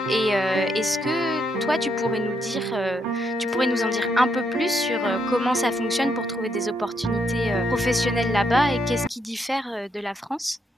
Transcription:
Already playing: C3 G3 C4
0.05 C3
0.54 G3 D4
1.04 C3 C4
1.54 G3 A#3
2.05 C3
2.54 G3
3.04 A#3
3.54 F4
4.05 A#3
4.54 D4 F4
5.04 A#3 C4
5.54 A#3 F4
6.04 A#3
6.54 F4
7.03 A#1 A#3
7.54 F4
7.79 A#1
8.04 A#3
8.54 D4 F4
9.04 A#3

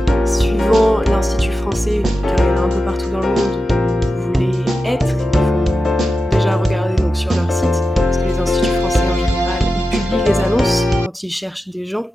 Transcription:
0.07 A#1 A#2 F3 C#4 F4 G4 A#4, kick, closed hi-hat
0.26 closed hi-hat
0.40 kick, closed hi-hat
0.59 C#4 F4 G4 A#4, closed hi-hat
0.73 snare, closed hi-hat
1.06 A#1 C#4 F4 G4 A#4, kick, closed hi-hat
1.24 closed hi-hat
1.39 kick, closed hi-hat
1.57 closed hi-hat
1.72 A#1, kick, closed hi-hat
1.91 closed hi-hat
2.04 G1, snare, closed hi-hat
2.23 C#4 F4 G4 A4
2.37 C2 C3 G3 C4 F4 G4 A#4, kick, closed hi-hat
2.56 closed hi-hat
2.71 closed hi-hat
2.89 closed hi-hat
3.03 closed hi-hat
3.22 C4 F4 G4 A#4, closed hi-hat
3.36 snare, closed hi-hat
3.70 A#1 C4 F4 G4 A#4, kick, closed hi-hat
3.88 closed hi-hat
4.02 kick, closed hi-hat
4.34 C2, kick, closed hi-hat
4.53 closed hi-hat
4.67 A#4 G5, snare, closed hi-hat
4.86 A4 F5, closed hi-hat
5.00 C2 F4 D5, kick, closed hi-hat
5.19 E4 C5, closed hi-hat
5.33 D2 D3 A3 D4 F4 A4 C5, kick, closed hi-hat
5.66 kick, closed hi-hat
5.85 D4 F4 A4 C5, closed hi-hat
5.99 snare, closed hi-hat
6.18 closed hi-hat
6.32 A2 D4 F4 A4 C5, kick, closed hi-hat
6.51 closed hi-hat
6.65 kick, closed hi-hat
6.97 D2, kick, closed hi-hat
7.16 closed hi-hat
7.30 F2, snare, closed hi-hat
7.49 D4 F4 A4 C5
7.63 E2 D4 F4 A4 C5, closed hi-hat
7.82 closed hi-hat
7.95 F1 C3 C4 F4 A4 C5 F5, kick, closed hi-hat
8.29 closed hi-hat
8.47 C4 F4 A4 C5, closed hi-hat
8.62 snare, closed hi-hat
8.81 closed hi-hat
8.94 A1 C4 F4 A4 C5, kick, closed hi-hat
9.14 closed hi-hat
9.28 kick, closed hi-hat
9.47 snare
9.61 F1, kick, closed hi-hat
9.79 closed hi-hat
9.93 snare, closed hi-hat
10.12 C4 F4 A4 C5
10.26 A1 C4 F4 A4 D5, kick, closed hi-hat
10.45 closed hi-hat
10.59 A#1 A#2 F3 C#4 F4 G4 A#4 G5, kick, closed hi-hat
10.78 closed hi-hat
10.92 kick, closed hi-hat

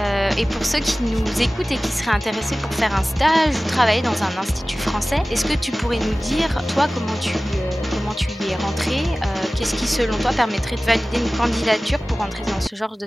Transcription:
Already playing: A#1 F4 G#4 A#4 C#5
0.05 closed hi-hat
0.31 snare, closed hi-hat
0.43 kick
0.50 F1, snare, closed hi-hat
0.61 snare, closed hi-hat
0.70 closed hi-hat
0.80 snare
0.87 G#1, snare, closed hi-hat
1.07 closed hi-hat
1.18 kick
1.26 snare, closed hi-hat
1.36 snare, closed hi-hat
1.41 snare, closed hi-hat
1.45 A#1, kick, closed hi-hat
1.64 closed hi-hat
1.75 snare
1.83 snare, closed hi-hat
2.03 closed hi-hat
2.12 kick
2.21 closed hi-hat
2.32 snare
2.41 C#2, closed hi-hat
2.51 snare
2.60 closed hi-hat
2.71 snare
2.78 C2, snare, closed hi-hat
2.89 snare
2.97 kick, closed hi-hat
3.08 closed hi-hat
3.16 kick, closed hi-hat
3.27 snare
3.35 snare, closed hi-hat
3.46 kick
3.54 F2, snare, closed hi-hat
3.65 snare, closed hi-hat
3.73 F4 C5 D#5, snare, closed hi-hat
3.85 snare
3.93 closed hi-hat
4.03 snare
4.12 snare, closed hi-hat
4.21 snare, closed hi-hat
4.31 closed hi-hat
4.41 snare
4.49 F1, kick, closed hi-hat
4.69 closed hi-hat
4.78 F1, snare
4.87 snare, closed hi-hat
5.06 closed hi-hat
5.17 kick
5.25 closed hi-hat
5.35 snare
5.44 snare, closed hi-hat
5.54 kick
5.63 open hi-hat
5.73 snare, closed hi-hat
5.82 kick
5.92 C2, open hi-hat
6.01 F1, snare, closed hi-hat
6.12 kick
6.20 open hi-hat
6.30 snare
6.39 snare, closed hi-hat
6.50 kick
6.58 F2, open hi-hat
6.69 snare
6.77 snare, closed hi-hat
6.88 snare
6.96 closed hi-hat
7.07 snare
7.15 closed hi-hat
7.26 snare
7.33 C2, snare, closed hi-hat
7.45 snare
7.52 C2 G4 A#4, kick, closed hi-hat
7.71 closed hi-hat
7.82 snare
7.91 snare, closed hi-hat
8.10 closed hi-hat
8.21 kick
8.29 closed hi-hat
8.40 snare
8.48 D#2, closed hi-hat
8.59 snare
8.67 closed hi-hat
8.78 snare
8.86 D#2, snare, closed hi-hat
8.97 snare
9.05 kick, closed hi-hat
9.16 closed hi-hat
9.24 kick, closed hi-hat
9.34 snare
9.42 snare, closed hi-hat
9.53 kick
9.62 G1, snare, closed hi-hat
9.72 snare, closed hi-hat
9.81 snare, closed hi-hat
9.92 snare
10.01 closed hi-hat
10.11 snare
10.19 snare, closed hi-hat
10.30 snare, closed hi-hat
10.39 closed hi-hat
10.49 snare
10.57 C2, kick, closed hi-hat
10.77 closed hi-hat
10.87 C2, snare
10.94 snare, closed hi-hat
11.14 snare, closed hi-hat
11.25 snare, closed hi-hat
11.33 snare, closed hi-hat
11.43 snare, closed hi-hat
11.52 snare, closed hi-hat
11.62 snare, closed hi-hat
11.71 snare, closed hi-hat
11.82 snare
11.89 kick, closed hi-hat
12.00 G1
12.09 A#1 G#4 C#5 F5, kick, closed hi-hat
12.20 closed hi-hat
12.47 snare, closed hi-hat
12.58 kick

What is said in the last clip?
et pour ceux qui nous écoutent et qui seraient intéressés pour faire un stage ou travailler dans un institut français, est-ce que tu pourrais nous dire, toi, comment tu, comment tu y es rentré Qu'est-ce qui, selon toi, permettrait de valider une candidature pour entrer dans ce genre de